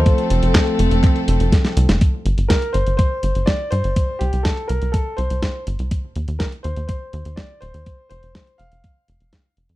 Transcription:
<<
  \new Staff \with { instrumentName = "Grand piano" } { \time 4/4 \key g \minor \tempo 4 = 123 <a' c''>2. r4 | r4 bes'8 c''8 c''4 d''8 c''8~ | c''8 g'8 a'8 bes'8 a'8 c''4 r8 | r4 bes'8 c''8 c''4 d''8 c''8~ |
c''8 c''4 f''2 r8 | }
  \new Staff \with { instrumentName = "String section" } { \time 4/4 \key g \minor <f a c' a'>1 | r1 | r1 | r1 |
r1 | }
  \new Staff \with { instrumentName = "Analog synth bass" } { \clef bass \time 4/4 \key g \minor r8 f,,16 f,,16 r8 f,,16 f,,16 r8 f,,16 f,,16 r8 c,16 f,,16 | r8 g,,16 g,,16 r8 g,,16 g,,16 r8 g,,16 g,,16 r8 g,16 g,,16 | r8 c,16 c,16 r8 c,16 c,16 r8 c,16 c,16 r8 g,,16 c,16 | r8 ees,16 ees,16 r8 ees,16 ees,16 r8 ees,16 ees,16 r8 ees,,16 ees,16 |
r8 f,,16 f,,16 r8 f,,16 f,,16 r8 f,,16 f,,16 r8 f,,16 f,16 | }
  \new DrumStaff \with { instrumentName = "Drums" } \drummode { \time 4/4 <hh bd>16 hh16 hh16 hh16 <hc hh bd sn>16 hh16 hh16 hh16 <hc hh bd>16 hh16 hh16 hh16 <hh bd sn>16 <hh sn>16 hh16 <hh sn>16 | <hh bd>8 hh16 hh16 <hh bd sn>16 hh16 hh16 hh16 <hh bd>8 hh16 hh16 <hh bd sn>8 hh16 hh16 | <hh bd>8 hh16 hh16 <hh bd sn>16 hh16 hh16 hh16 <hh bd>8 hh16 hh16 <hh bd sn>8 hh16 hh16 | <hh bd>8 hh16 hh16 <hh bd sn>16 hh16 hh16 hh16 <hh bd>8 hh16 hh16 <hh bd sn>8 hh16 hh16 |
<hh bd>8 hh16 hh16 <hh bd sn>16 hh16 hh16 hh16 <hh bd>8 hh16 hh16 <hh bd sn>8 hh16 hh16 | }
>>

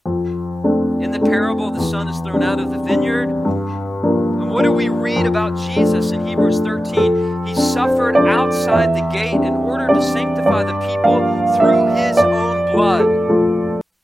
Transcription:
<<
  \new Staff \with { instrumentName = "Upright piano" } { \time 3/4 \key f \major \tempo 4 = 104 r2. | r2. | r2. | r2. |
a'4. c''8 d''4 | e''2 d''4 | d''4 f''4 e''4 | d''4. a'8 r4 | }
  \new Staff \with { instrumentName = "Upright piano" } { \time 3/4 \key f \major f,4 <a c' d'>4 <a c' d'>4 | e,4 <g c' d'>4 <g c' d'>4 | g,4 <f bes d'>4 <f bes d'>4 | f,4 <f a d'>4 <f a d'>4 |
f,4 <f c' d'>4 <f c' d'>4 | e,4 <g c' d'>4 <g c' d'>4 | g,4 <f bes d'>4 <f bes d'>4 | f,4 <f a f'>4 <f a f'>4 | }
>>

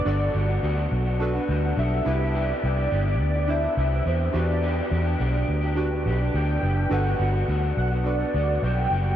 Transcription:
<<
  \new Staff \with { instrumentName = "Soft synth lead" } { \time 4/4 \key g \major \tempo 4 = 105 d''8 r2 r8 e''4 | d''4. d''8 e''4 c''8 d''8~ | d''8 r2 r8 g''4 | fis''4. fis''8 d''4 g''4 | }
  \new Staff \with { instrumentName = "Synth keys" } { \time 4/4 \key g \major <d' fis' a' d''>4~ <d' fis' a' d''>16 r8. <d' fis' a' b'>4~ <d' fis' a' b'>16 r16 <d' e' g' b'>8~ | <d' e' g' b'>4 r4 <d' e' g' c''>4~ <d' e' g' c''>16 r16 <d' fis' g' b'>8~ | <d' fis' g' b'>4 r4 <d' fis' g' b'>4~ <d' fis' g' b'>16 r8. | <d' fis' a' b'>4~ <d' fis' a' b'>16 r8. <d' fis' a' b'>4~ <d' fis' a' b'>16 r8. | }
  \new Staff \with { instrumentName = "Clean electric guitar" } { \time 4/4 \key g \major <g b d' fis'>8 <g b d' fis'>16 <b d' fis'>16 <g b d' fis'>16 <b d' fis'>8 <b d' fis'>8 <b d' fis'>16 <g b d' fis'>16 <b d' fis'>16 <g b d' fis'>8 <c b e' g'>16 <b e' g'>16 | <c b e' g'>8 <c b e' g'>16 <b e' g'>16 <c b e' g'>16 <b e' g'>8 <b e' g'>8 <b e' g'>16 <c b e' g'>16 <b e' g'>16 <c b e' g'>8 <e b d' g'>16 <b d' g'>16 | <e b d' g'>8 <e b d' g'>16 <b d' g'>16 <e b d' g'>16 <b d' g'>8 <b d' g'>8 <b d' g'>16 <e b d' g'>16 <b d' g'>16 <e b d' g'>8 <e b d' g'>8 | <g b d' fis'>8 <g b d' fis'>16 <b d' fis'>16 <g b d' fis'>16 <b d' fis'>8 <b d' fis'>8 <b d' fis'>16 <g b d' fis'>16 <b d' fis'>16 <g b d' fis'>8 <g b d' fis'>8 | }
  \new Staff \with { instrumentName = "Fingered electric bass" } { \clef bass \time 4/4 \key g \major g,,8 g,,8 d,8 b,,4 d,8 b,,8 c,8~ | c,8 c,8 g,,8 d,4 c,8 e,8 e,8~ | e,8 e,8 b,,8 d,4 b,,8 d,8 fis,,8 | g,,8 g,,8 d,8 b,,4 d,8 b,,8 fis,,8 | }
>>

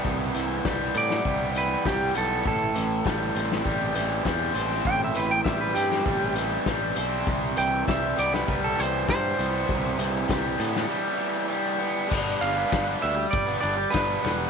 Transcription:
<<
  \new Staff \with { instrumentName = "Clean electric guitar" } { \time 4/4 \key c \lydian \tempo 4 = 100 r4. d''4 b'8 g'8 a'8 | a'2. r4 | g''16 e''16 b'16 g''16 e''16 b'16 g'4 r4. | r8 g''8 e''8 d''16 b'8 a'16 c''8 c''4~ |
c''2 r2 | r8 f''4 e''8 d''8 d''8 b'4 | }
  \new Staff \with { instrumentName = "Overdriven electric guitar" } { \time 4/4 \key c \lydian <c e g b>8 e8 g8 b8 g8 e8 g8 b8 | a,8 e8 g8 c'8 g8 e8 g8 c'8 | a,8 e8 g8 c'8 g8 e8 g8 c'8 | c8 e8 g8 b8 g8 e8 g8 b8 |
c8 e8 g8 b8 g8 e8 g8 b8 | <g b d' b'>8. <b d' b'>16 <g b d' b'>16 <b d' b'>16 <g b d' b'>8. <b d' b'>16 <g b d' b'>8 <g b d' b'>8 <g b d' b'>8 | }
  \new Staff \with { instrumentName = "Picked electric bass" } { \clef bass \time 4/4 \key c \lydian c,8 c,8 c,8 a,8 c,4 c,8 b,,8 | a,,8 a,,8 a,,8 a,,8 a,,8 a,,8 e,8 a,,8 | a,,8 a,,8 a,,8 g,8 a,,4 a,,8 b,,8 | c,8 c,8 c,8 c,8 c,8 c,8 g,8 c,8 |
c,8 c,8 c,8 a,8 r2 | g,,8 g,,8 g,,8 d,8 g,,8 g,,8 g,,8 e,,8 | }
  \new DrumStaff \with { instrumentName = "Drums" } \drummode { \time 4/4 bd8 hh8 <bd sn>8 hh16 sn16 bd8 hh8 <bd sn>8 hh8 | bd8 hh8 <bd sn>8 hh16 sn16 bd8 hh8 <bd sn>8 hh16 sn16 | bd8 hh8 <bd sn>8 hh16 sn16 bd8 hh8 <bd sn>8 hh8 | bd8 hh8 <bd sn>8 hh16 sn16 bd8 hh8 <bd sn>8 hh8 |
bd8 hh8 <bd sn>8 hh16 sn16 r4 r4 | <cymc bd>8 cymr8 <bd cymr sn>8 cymr8 <bd cymr>8 cymr8 <bd cymr sn>8 <cymr sn>8 | }
>>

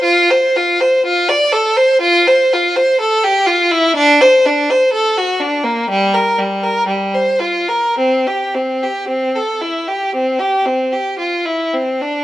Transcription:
\new Staff \with { instrumentName = "Violin" } { \time 4/4 \key f \major \tempo 4 = 60 f'16 c''16 f'16 c''16 f'16 d''16 a'16 c''16 f'16 c''16 f'16 c''16 a'16 g'16 f'16 e'16 | d'16 c''16 d'16 c''16 a'16 fis'16 d'16 bes16 g16 bes'16 g16 bes'16 g16 c''16 f'16 bes'16 | c'16 g'16 c'16 g'16 c'16 a'16 e'16 g'16 c'16 g'16 c'16 g'16 f'16 e'16 c'16 d'16 | }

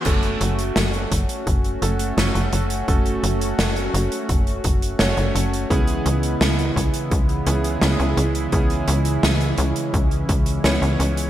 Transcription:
<<
  \new Staff \with { instrumentName = "Electric grand piano" } { \time 4/4 \key fis \minor \tempo 4 = 85 <a cis' fis' a'>2~ <a cis' fis' a'>8 <a cis' fis' a'>8 <a cis' fis' a'>4 | <a cis' fis' a'>2. <a cis' fis' cis''>4 | <b cis' e' gis'>2~ <b cis' e' gis'>8 <b cis' e' gis'>8 <b cis' e' gis'>4 | <b cis' e' gis'>2. <b cis' e' cis''>4 | }
  \new Staff \with { instrumentName = "Analog synth pad" } { \time 4/4 \key fis \minor << { <a fis'>1~ | <a fis'>1 | <cis e gis e'>1~ | <cis e gis e'>1 | } \\ { cis'1~ | cis'1 | b1 | cis'1 | } >> }
  \new Staff \with { instrumentName = "Analog synth bass" } { \clef bass \time 4/4 \key fis \minor fis,,8 fis,,8 fis,,8 fis,,16 r16 fis,,8 fis,,8 fis,,16 fis,,16 fis,,8 | fis,,8 fis,,8 fis,,8 fis,,16 r16 fis,,8 fis,,8 fis,,16 fis,,16 fis,,8 | cis,8 cis,8 cis,8 cis,16 r16 cis,8 cis,8 cis,16 cis,16 cis,8 | cis,8 cis,8 cis,8 cis,16 r16 cis,8 cis,8 cis,16 cis,16 cis,8 | }
  \new DrumStaff \with { instrumentName = "Drums" } \drummode { \time 4/4 <cymc hh bd>16 hh16 hh16 hh16 <hh sn>16 hh16 <hh bd>16 hh16 <hh bd>16 hh16 hh16 hh16 <hh sn>16 hh16 hh16 hh16 | <hh bd>16 hh16 hh16 hh16 <hh sn>16 hh16 hh16 hh16 <hh bd>16 hh16 <hh bd>16 hh16 <hh sn>16 hh16 hh16 hh16 | <hh bd>16 hh16 hh16 hh16 <hh sn>16 hh16 <hh bd>16 hh16 <hh bd>16 hh16 hh16 hh16 <hh sn>16 hh16 hh16 hh16 | <hh bd>16 hh16 hh16 hh16 <hh sn>16 hh16 hh16 hh16 <hh bd>16 hh16 <hh bd>16 hh16 <hh sn>16 hh16 hh16 hh16 | }
>>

